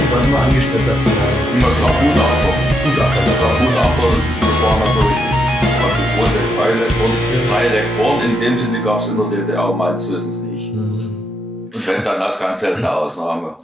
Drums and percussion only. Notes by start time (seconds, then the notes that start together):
0.24 kick
0.38 snare
0.51 kick, open hi-hat
1.06 snare, open hi-hat
1.60 kick, open hi-hat
1.75 snare
1.88 kick
2.15 snare, open hi-hat
2.43 kick
2.69 kick, open hi-hat
3.26 snare, open hi-hat
3.83 kick, open hi-hat
4.12 kick
4.42 snare, open hi-hat
4.71 kick
5.01 kick, open hi-hat
5.62 snare, open hi-hat
6.26 kick, snare
6.90 kick, crash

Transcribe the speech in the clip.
Die waren immer angestellt bei Verlagen. es gab Gutachter. Gutachter gab es. gab Gutachter, das waren natürlich praktisch durchweg freie Lektoren. Ja. Freie Lektoren in dem Sinne gab es in der DDR meines Wissens nicht. Mhm. Und wenn dann als ganz seltene Ausnahme.